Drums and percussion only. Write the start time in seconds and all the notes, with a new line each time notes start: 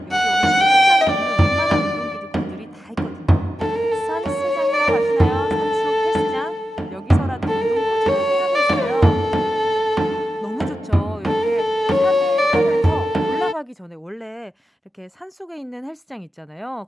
0.43 frame drum
1.07 frame drum
1.39 frame drum
1.71 frame drum
2.34 frame drum
2.97 frame drum
3.28 frame drum
3.61 frame drum
4.26 frame drum
4.88 frame drum
5.20 frame drum
5.51 frame drum
6.15 frame drum
6.78 frame drum
7.10 frame drum
7.43 frame drum
8.06 frame drum
8.69 frame drum
9.02 frame drum
9.33 frame drum
9.97 frame drum
10.60 frame drum
10.93 frame drum
11.25 frame drum
11.89 frame drum
12.53 frame drum
12.84 frame drum
13.15 frame drum